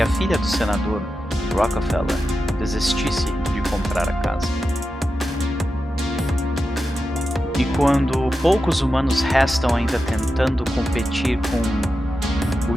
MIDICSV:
0, 0, Header, 1, 4, 480
1, 0, Start_track
1, 0, Key_signature, -4, "minor"
1, 0, Tempo, 389610
1, 1621, Time_signature, 4, 2, 24, 8
1, 15713, End_track
2, 0, Start_track
2, 0, Title_t, "Synth keys"
2, 0, Program_c, 0, 88
2, 0, Control_c, 0, 64, 127
2, 0, Note_on_c, 0, 56, 120
2, 0, Note_on_c, 0, 58, 109
2, 0, Note_on_c, 0, 61, 124
2, 320, Note_off_c, 0, 56, 0
2, 325, Note_off_c, 0, 58, 0
2, 330, Note_off_c, 0, 61, 0
2, 410, Note_on_c, 0, 56, 86
2, 420, Note_on_c, 0, 58, 83
2, 430, Note_on_c, 0, 61, 97
2, 831, Note_off_c, 0, 56, 0
2, 836, Note_off_c, 0, 58, 0
2, 841, Note_off_c, 0, 61, 0
2, 893, Note_on_c, 0, 56, 82
2, 903, Note_on_c, 0, 58, 76
2, 913, Note_on_c, 0, 61, 92
2, 1521, Note_off_c, 0, 56, 0
2, 1526, Note_off_c, 0, 58, 0
2, 1531, Note_off_c, 0, 61, 0
2, 1610, Note_on_c, 0, 56, 121
2, 1620, Note_on_c, 0, 60, 102
2, 1630, Note_on_c, 0, 65, 127
2, 1635, Control_c, 0, 64, 0
2, 1884, Control_c, 0, 64, 127
2, 2445, Note_off_c, 0, 56, 0
2, 2450, Note_off_c, 0, 60, 0
2, 2455, Note_off_c, 0, 65, 0
2, 2810, Note_on_c, 0, 56, 86
2, 2820, Note_on_c, 0, 60, 76
2, 2830, Note_on_c, 0, 65, 103
2, 3440, Note_off_c, 0, 56, 0
2, 3444, Note_off_c, 0, 60, 0
2, 3449, Note_off_c, 0, 65, 0
2, 3533, Note_on_c, 0, 56, 108
2, 3543, Note_on_c, 0, 60, 105
2, 3554, Note_on_c, 0, 65, 126
2, 4161, Note_off_c, 0, 56, 0
2, 4166, Note_off_c, 0, 60, 0
2, 4171, Note_off_c, 0, 65, 0
2, 4246, Note_on_c, 0, 56, 90
2, 4256, Note_on_c, 0, 60, 75
2, 4267, Note_on_c, 0, 65, 94
2, 4670, Note_off_c, 0, 56, 0
2, 4675, Note_off_c, 0, 60, 0
2, 4680, Note_off_c, 0, 65, 0
2, 4735, Note_on_c, 0, 56, 85
2, 4745, Note_on_c, 0, 60, 83
2, 4755, Note_on_c, 0, 65, 96
2, 4984, Note_on_c, 0, 77, 78
2, 5206, Note_off_c, 0, 77, 0
2, 5222, Note_on_c, 0, 72, 72
2, 5362, Note_off_c, 0, 56, 0
2, 5367, Note_off_c, 0, 60, 0
2, 5372, Note_off_c, 0, 65, 0
2, 5445, Note_off_c, 0, 72, 0
2, 5450, Note_on_c, 0, 58, 111
2, 5460, Note_on_c, 0, 61, 109
2, 5469, Note_on_c, 0, 65, 126
2, 5477, Control_c, 0, 64, 0
2, 5664, Control_c, 0, 64, 127
2, 6285, Note_off_c, 0, 58, 0
2, 6290, Note_off_c, 0, 61, 0
2, 6295, Note_off_c, 0, 65, 0
2, 6655, Note_on_c, 0, 58, 97
2, 6665, Note_on_c, 0, 61, 77
2, 6675, Note_on_c, 0, 65, 90
2, 7282, Note_off_c, 0, 58, 0
2, 7287, Note_off_c, 0, 61, 0
2, 7292, Note_off_c, 0, 65, 0
2, 7367, Note_on_c, 0, 58, 125
2, 7377, Note_on_c, 0, 61, 104
2, 7387, Note_on_c, 0, 65, 118
2, 7998, Note_off_c, 0, 58, 0
2, 8003, Note_off_c, 0, 61, 0
2, 8008, Note_off_c, 0, 65, 0
2, 8086, Note_on_c, 0, 58, 89
2, 8095, Note_on_c, 0, 61, 84
2, 8106, Note_on_c, 0, 65, 100
2, 8509, Note_off_c, 0, 58, 0
2, 8514, Note_off_c, 0, 61, 0
2, 8519, Note_off_c, 0, 65, 0
2, 8568, Note_on_c, 0, 58, 78
2, 8579, Note_on_c, 0, 61, 78
2, 8589, Note_on_c, 0, 65, 96
2, 8821, Note_on_c, 0, 77, 78
2, 9044, Note_off_c, 0, 77, 0
2, 9063, Note_on_c, 0, 70, 76
2, 9199, Note_off_c, 0, 58, 0
2, 9204, Note_off_c, 0, 61, 0
2, 9209, Note_off_c, 0, 65, 0
2, 9285, Note_off_c, 0, 70, 0
2, 9294, Note_on_c, 0, 55, 118
2, 9305, Note_on_c, 0, 60, 108
2, 9315, Note_on_c, 0, 64, 126
2, 9318, Control_c, 0, 64, 0
2, 9531, Control_c, 0, 64, 127
2, 10128, Note_off_c, 0, 55, 0
2, 10133, Note_off_c, 0, 60, 0
2, 10138, Note_off_c, 0, 64, 0
2, 10489, Note_on_c, 0, 55, 83
2, 10499, Note_on_c, 0, 60, 77
2, 10509, Note_on_c, 0, 64, 87
2, 11119, Note_off_c, 0, 55, 0
2, 11124, Note_off_c, 0, 60, 0
2, 11129, Note_off_c, 0, 64, 0
2, 11209, Note_on_c, 0, 55, 117
2, 11219, Note_on_c, 0, 60, 100
2, 11229, Note_on_c, 0, 64, 127
2, 11839, Note_off_c, 0, 55, 0
2, 11844, Note_off_c, 0, 60, 0
2, 11849, Note_off_c, 0, 64, 0
2, 11931, Note_on_c, 0, 55, 84
2, 11941, Note_on_c, 0, 60, 79
2, 11951, Note_on_c, 0, 67, 86
2, 12352, Note_off_c, 0, 55, 0
2, 12357, Note_off_c, 0, 60, 0
2, 12362, Note_off_c, 0, 67, 0
2, 12410, Note_on_c, 0, 55, 82
2, 12420, Note_on_c, 0, 60, 77
2, 12430, Note_on_c, 0, 64, 100
2, 13039, Note_off_c, 0, 55, 0
2, 13044, Note_off_c, 0, 60, 0
2, 13049, Note_off_c, 0, 64, 0
2, 13131, Note_on_c, 0, 56, 112
2, 13142, Note_on_c, 0, 58, 104
2, 13151, Note_on_c, 0, 61, 127
2, 13156, Control_c, 0, 64, 0
2, 13346, Control_c, 0, 64, 127
2, 13966, Note_off_c, 0, 56, 0
2, 13971, Note_off_c, 0, 58, 0
2, 13976, Note_off_c, 0, 61, 0
2, 14332, Note_on_c, 0, 56, 87
2, 14343, Note_on_c, 0, 58, 79
2, 14353, Note_on_c, 0, 61, 97
2, 14961, Note_off_c, 0, 56, 0
2, 14966, Note_off_c, 0, 58, 0
2, 14971, Note_off_c, 0, 61, 0
2, 15052, Note_on_c, 0, 56, 120
2, 15062, Note_on_c, 0, 58, 108
2, 15072, Note_on_c, 0, 61, 119
2, 15680, Note_off_c, 0, 56, 0
2, 15686, Note_off_c, 0, 58, 0
2, 15691, Note_off_c, 0, 61, 0
2, 15713, End_track
3, 0, Start_track
3, 0, Title_t, "808-style bass"
3, 0, Program_c, 1, 38
3, 68, Note_on_c, 1, 34, 101
3, 407, Note_off_c, 1, 34, 0
3, 420, Note_on_c, 1, 34, 104
3, 1112, Note_off_c, 1, 34, 0
3, 1621, Note_on_c, 1, 29, 105
3, 1852, Note_off_c, 1, 29, 0
3, 1861, Note_on_c, 1, 29, 103
3, 2322, Note_off_c, 1, 29, 0
3, 2341, Note_on_c, 1, 29, 101
3, 3032, Note_off_c, 1, 29, 0
3, 3062, Note_on_c, 1, 29, 102
3, 3752, Note_off_c, 1, 29, 0
3, 3782, Note_on_c, 1, 29, 101
3, 4242, Note_off_c, 1, 29, 0
3, 4261, Note_on_c, 1, 29, 108
3, 4722, Note_off_c, 1, 29, 0
3, 4742, Note_on_c, 1, 29, 106
3, 5202, Note_off_c, 1, 29, 0
3, 5223, Note_on_c, 1, 29, 105
3, 5452, Note_off_c, 1, 29, 0
3, 5461, Note_on_c, 1, 37, 112
3, 5691, Note_off_c, 1, 37, 0
3, 5701, Note_on_c, 1, 37, 104
3, 5931, Note_off_c, 1, 37, 0
3, 6180, Note_on_c, 1, 37, 106
3, 6872, Note_off_c, 1, 37, 0
3, 6901, Note_on_c, 1, 37, 106
3, 7592, Note_off_c, 1, 37, 0
3, 7620, Note_on_c, 1, 49, 109
3, 7743, Note_off_c, 1, 49, 0
3, 7748, Note_on_c, 1, 37, 104
3, 8087, Note_off_c, 1, 37, 0
3, 8101, Note_on_c, 1, 37, 101
3, 8684, Note_off_c, 1, 37, 0
3, 9062, Note_on_c, 1, 37, 107
3, 9292, Note_off_c, 1, 37, 0
3, 9301, Note_on_c, 1, 36, 110
3, 9531, Note_off_c, 1, 36, 0
3, 9540, Note_on_c, 1, 36, 103
3, 10002, Note_off_c, 1, 36, 0
3, 10020, Note_on_c, 1, 36, 105
3, 10712, Note_off_c, 1, 36, 0
3, 10740, Note_on_c, 1, 36, 104
3, 11432, Note_off_c, 1, 36, 0
3, 11460, Note_on_c, 1, 36, 104
3, 11921, Note_off_c, 1, 36, 0
3, 11941, Note_on_c, 1, 36, 102
3, 12402, Note_off_c, 1, 36, 0
3, 12422, Note_on_c, 1, 36, 105
3, 12882, Note_off_c, 1, 36, 0
3, 12902, Note_on_c, 1, 36, 107
3, 13132, Note_off_c, 1, 36, 0
3, 13141, Note_on_c, 1, 34, 110
3, 13371, Note_off_c, 1, 34, 0
3, 13381, Note_on_c, 1, 34, 105
3, 13611, Note_off_c, 1, 34, 0
3, 13860, Note_on_c, 1, 34, 103
3, 14552, Note_off_c, 1, 34, 0
3, 14581, Note_on_c, 1, 34, 103
3, 15272, Note_off_c, 1, 34, 0
3, 15300, Note_on_c, 1, 46, 106
3, 15423, Note_off_c, 1, 46, 0
3, 15428, Note_on_c, 1, 34, 104
3, 15713, Note_off_c, 1, 34, 0
3, 15713, End_track
4, 0, Start_track
4, 0, Title_t, "Drums"
4, 68, Note_on_c, 9, 36, 92
4, 69, Note_on_c, 9, 42, 38
4, 183, Note_off_c, 9, 42, 0
4, 183, Note_on_c, 9, 42, 83
4, 191, Note_off_c, 9, 36, 0
4, 306, Note_off_c, 9, 42, 0
4, 421, Note_on_c, 9, 36, 90
4, 422, Note_on_c, 9, 42, 82
4, 544, Note_off_c, 9, 36, 0
4, 545, Note_off_c, 9, 42, 0
4, 659, Note_on_c, 9, 39, 100
4, 660, Note_on_c, 9, 38, 124
4, 661, Note_on_c, 9, 42, 90
4, 783, Note_off_c, 9, 39, 0
4, 784, Note_off_c, 9, 38, 0
4, 784, Note_off_c, 9, 42, 0
4, 901, Note_on_c, 9, 42, 70
4, 1024, Note_off_c, 9, 42, 0
4, 1621, Note_on_c, 9, 36, 114
4, 1622, Note_on_c, 9, 42, 74
4, 1745, Note_off_c, 9, 36, 0
4, 1745, Note_off_c, 9, 42, 0
4, 1861, Note_on_c, 9, 36, 93
4, 1862, Note_on_c, 9, 42, 41
4, 1942, Note_off_c, 9, 42, 0
4, 1942, Note_on_c, 9, 42, 54
4, 1984, Note_off_c, 9, 36, 0
4, 2022, Note_off_c, 9, 42, 0
4, 2022, Note_on_c, 9, 42, 67
4, 2103, Note_off_c, 9, 42, 0
4, 2103, Note_on_c, 9, 42, 82
4, 2226, Note_off_c, 9, 42, 0
4, 2341, Note_on_c, 9, 36, 94
4, 2343, Note_on_c, 9, 42, 85
4, 2464, Note_off_c, 9, 36, 0
4, 2466, Note_off_c, 9, 42, 0
4, 2580, Note_on_c, 9, 39, 103
4, 2581, Note_on_c, 9, 38, 125
4, 2582, Note_on_c, 9, 42, 93
4, 2703, Note_off_c, 9, 39, 0
4, 2704, Note_off_c, 9, 38, 0
4, 2705, Note_off_c, 9, 42, 0
4, 2820, Note_on_c, 9, 42, 73
4, 2943, Note_off_c, 9, 42, 0
4, 3060, Note_on_c, 9, 42, 76
4, 3062, Note_on_c, 9, 36, 90
4, 3183, Note_off_c, 9, 42, 0
4, 3185, Note_off_c, 9, 36, 0
4, 3542, Note_on_c, 9, 42, 77
4, 3665, Note_off_c, 9, 42, 0
4, 3782, Note_on_c, 9, 36, 89
4, 3782, Note_on_c, 9, 42, 67
4, 3905, Note_off_c, 9, 36, 0
4, 3906, Note_off_c, 9, 42, 0
4, 3909, Note_on_c, 9, 36, 92
4, 3910, Note_on_c, 9, 42, 39
4, 4024, Note_off_c, 9, 42, 0
4, 4024, Note_on_c, 9, 42, 82
4, 4032, Note_off_c, 9, 36, 0
4, 4147, Note_off_c, 9, 42, 0
4, 4261, Note_on_c, 9, 36, 90
4, 4263, Note_on_c, 9, 42, 83
4, 4384, Note_off_c, 9, 36, 0
4, 4386, Note_off_c, 9, 42, 0
4, 4501, Note_on_c, 9, 39, 101
4, 4502, Note_on_c, 9, 38, 120
4, 4502, Note_on_c, 9, 42, 89
4, 4624, Note_off_c, 9, 39, 0
4, 4625, Note_off_c, 9, 38, 0
4, 4626, Note_off_c, 9, 42, 0
4, 4742, Note_on_c, 9, 36, 84
4, 4742, Note_on_c, 9, 42, 45
4, 4807, Note_off_c, 9, 42, 0
4, 4807, Note_on_c, 9, 42, 55
4, 4865, Note_off_c, 9, 36, 0
4, 4870, Note_off_c, 9, 42, 0
4, 4870, Note_on_c, 9, 42, 67
4, 4926, Note_off_c, 9, 42, 0
4, 4926, Note_on_c, 9, 42, 77
4, 4981, Note_off_c, 9, 42, 0
4, 4981, Note_on_c, 9, 42, 77
4, 5104, Note_off_c, 9, 42, 0
4, 5223, Note_on_c, 9, 36, 98
4, 5346, Note_off_c, 9, 36, 0
4, 5461, Note_on_c, 9, 36, 112
4, 5461, Note_on_c, 9, 42, 74
4, 5584, Note_off_c, 9, 42, 0
4, 5585, Note_off_c, 9, 36, 0
4, 5701, Note_on_c, 9, 36, 89
4, 5701, Note_on_c, 9, 42, 40
4, 5781, Note_off_c, 9, 42, 0
4, 5781, Note_on_c, 9, 42, 53
4, 5824, Note_off_c, 9, 36, 0
4, 5861, Note_off_c, 9, 42, 0
4, 5861, Note_on_c, 9, 42, 67
4, 5942, Note_off_c, 9, 42, 0
4, 5942, Note_on_c, 9, 42, 81
4, 6065, Note_off_c, 9, 42, 0
4, 6180, Note_on_c, 9, 36, 92
4, 6182, Note_on_c, 9, 42, 82
4, 6304, Note_off_c, 9, 36, 0
4, 6305, Note_off_c, 9, 42, 0
4, 6419, Note_on_c, 9, 39, 102
4, 6420, Note_on_c, 9, 38, 121
4, 6421, Note_on_c, 9, 42, 93
4, 6542, Note_off_c, 9, 39, 0
4, 6543, Note_off_c, 9, 38, 0
4, 6544, Note_off_c, 9, 42, 0
4, 6659, Note_on_c, 9, 42, 73
4, 6782, Note_off_c, 9, 42, 0
4, 6899, Note_on_c, 9, 42, 76
4, 6901, Note_on_c, 9, 36, 90
4, 7023, Note_off_c, 9, 42, 0
4, 7024, Note_off_c, 9, 36, 0
4, 7381, Note_on_c, 9, 42, 73
4, 7504, Note_off_c, 9, 42, 0
4, 7621, Note_on_c, 9, 36, 91
4, 7622, Note_on_c, 9, 42, 66
4, 7622, Note_on_c, 9, 46, 69
4, 7744, Note_off_c, 9, 36, 0
4, 7745, Note_off_c, 9, 42, 0
4, 7745, Note_off_c, 9, 46, 0
4, 7748, Note_on_c, 9, 36, 93
4, 7748, Note_on_c, 9, 42, 39
4, 7863, Note_off_c, 9, 42, 0
4, 7863, Note_on_c, 9, 42, 83
4, 7871, Note_off_c, 9, 36, 0
4, 7986, Note_off_c, 9, 42, 0
4, 8101, Note_on_c, 9, 36, 92
4, 8102, Note_on_c, 9, 42, 80
4, 8224, Note_off_c, 9, 36, 0
4, 8225, Note_off_c, 9, 42, 0
4, 8339, Note_on_c, 9, 39, 101
4, 8341, Note_on_c, 9, 38, 122
4, 8341, Note_on_c, 9, 42, 91
4, 8463, Note_off_c, 9, 39, 0
4, 8464, Note_off_c, 9, 38, 0
4, 8464, Note_off_c, 9, 42, 0
4, 8580, Note_on_c, 9, 42, 70
4, 8703, Note_off_c, 9, 42, 0
4, 8822, Note_on_c, 9, 42, 67
4, 8884, Note_off_c, 9, 42, 0
4, 8884, Note_on_c, 9, 42, 67
4, 8949, Note_off_c, 9, 42, 0
4, 8949, Note_on_c, 9, 42, 68
4, 9005, Note_off_c, 9, 42, 0
4, 9005, Note_on_c, 9, 42, 65
4, 9062, Note_on_c, 9, 36, 96
4, 9128, Note_off_c, 9, 42, 0
4, 9185, Note_off_c, 9, 36, 0
4, 9301, Note_on_c, 9, 36, 117
4, 9301, Note_on_c, 9, 42, 75
4, 9424, Note_off_c, 9, 36, 0
4, 9424, Note_off_c, 9, 42, 0
4, 9540, Note_on_c, 9, 36, 93
4, 9540, Note_on_c, 9, 42, 40
4, 9621, Note_off_c, 9, 42, 0
4, 9621, Note_on_c, 9, 42, 53
4, 9663, Note_off_c, 9, 36, 0
4, 9701, Note_off_c, 9, 42, 0
4, 9701, Note_on_c, 9, 42, 66
4, 9782, Note_off_c, 9, 42, 0
4, 9782, Note_on_c, 9, 42, 83
4, 9905, Note_off_c, 9, 42, 0
4, 10020, Note_on_c, 9, 36, 91
4, 10021, Note_on_c, 9, 42, 82
4, 10143, Note_off_c, 9, 36, 0
4, 10144, Note_off_c, 9, 42, 0
4, 10258, Note_on_c, 9, 39, 102
4, 10259, Note_on_c, 9, 38, 127
4, 10260, Note_on_c, 9, 42, 90
4, 10382, Note_off_c, 9, 39, 0
4, 10383, Note_off_c, 9, 38, 0
4, 10383, Note_off_c, 9, 42, 0
4, 10499, Note_on_c, 9, 42, 72
4, 10623, Note_off_c, 9, 42, 0
4, 10739, Note_on_c, 9, 42, 78
4, 10741, Note_on_c, 9, 36, 89
4, 10862, Note_off_c, 9, 42, 0
4, 10864, Note_off_c, 9, 36, 0
4, 11221, Note_on_c, 9, 42, 75
4, 11344, Note_off_c, 9, 42, 0
4, 11461, Note_on_c, 9, 36, 93
4, 11461, Note_on_c, 9, 42, 66
4, 11584, Note_off_c, 9, 36, 0
4, 11584, Note_off_c, 9, 42, 0
4, 11588, Note_on_c, 9, 36, 93
4, 11588, Note_on_c, 9, 42, 37
4, 11702, Note_off_c, 9, 42, 0
4, 11702, Note_on_c, 9, 42, 81
4, 11711, Note_off_c, 9, 36, 0
4, 11825, Note_off_c, 9, 42, 0
4, 11941, Note_on_c, 9, 36, 91
4, 11942, Note_on_c, 9, 42, 82
4, 12064, Note_off_c, 9, 36, 0
4, 12065, Note_off_c, 9, 42, 0
4, 12180, Note_on_c, 9, 39, 105
4, 12181, Note_on_c, 9, 38, 121
4, 12182, Note_on_c, 9, 42, 92
4, 12303, Note_off_c, 9, 39, 0
4, 12304, Note_off_c, 9, 38, 0
4, 12305, Note_off_c, 9, 42, 0
4, 12422, Note_on_c, 9, 36, 85
4, 12422, Note_on_c, 9, 42, 44
4, 12485, Note_off_c, 9, 42, 0
4, 12485, Note_on_c, 9, 42, 53
4, 12545, Note_off_c, 9, 36, 0
4, 12548, Note_off_c, 9, 42, 0
4, 12548, Note_on_c, 9, 42, 65
4, 12605, Note_off_c, 9, 42, 0
4, 12605, Note_on_c, 9, 42, 79
4, 12659, Note_off_c, 9, 42, 0
4, 12659, Note_on_c, 9, 42, 77
4, 12783, Note_off_c, 9, 42, 0
4, 12902, Note_on_c, 9, 36, 100
4, 13025, Note_off_c, 9, 36, 0
4, 13141, Note_on_c, 9, 36, 117
4, 13141, Note_on_c, 9, 42, 74
4, 13264, Note_off_c, 9, 36, 0
4, 13264, Note_off_c, 9, 42, 0
4, 13380, Note_on_c, 9, 36, 93
4, 13380, Note_on_c, 9, 42, 41
4, 13461, Note_off_c, 9, 42, 0
4, 13461, Note_on_c, 9, 42, 53
4, 13504, Note_off_c, 9, 36, 0
4, 13541, Note_off_c, 9, 42, 0
4, 13541, Note_on_c, 9, 42, 66
4, 13621, Note_off_c, 9, 42, 0
4, 13621, Note_on_c, 9, 42, 81
4, 13744, Note_off_c, 9, 42, 0
4, 13860, Note_on_c, 9, 36, 92
4, 13861, Note_on_c, 9, 42, 81
4, 13983, Note_off_c, 9, 36, 0
4, 13984, Note_off_c, 9, 42, 0
4, 14097, Note_on_c, 9, 39, 99
4, 14098, Note_on_c, 9, 38, 124
4, 14099, Note_on_c, 9, 42, 94
4, 14220, Note_off_c, 9, 39, 0
4, 14221, Note_off_c, 9, 38, 0
4, 14222, Note_off_c, 9, 42, 0
4, 14339, Note_on_c, 9, 42, 72
4, 14462, Note_off_c, 9, 42, 0
4, 14579, Note_on_c, 9, 42, 77
4, 14580, Note_on_c, 9, 36, 88
4, 14702, Note_off_c, 9, 42, 0
4, 14704, Note_off_c, 9, 36, 0
4, 15060, Note_on_c, 9, 42, 75
4, 15183, Note_off_c, 9, 42, 0
4, 15300, Note_on_c, 9, 36, 93
4, 15300, Note_on_c, 9, 42, 65
4, 15300, Note_on_c, 9, 46, 69
4, 15423, Note_off_c, 9, 36, 0
4, 15423, Note_off_c, 9, 42, 0
4, 15424, Note_off_c, 9, 46, 0
4, 15428, Note_on_c, 9, 36, 91
4, 15428, Note_on_c, 9, 42, 37
4, 15542, Note_off_c, 9, 42, 0
4, 15542, Note_on_c, 9, 42, 81
4, 15551, Note_off_c, 9, 36, 0
4, 15665, Note_off_c, 9, 42, 0
4, 15713, End_track
0, 0, End_of_file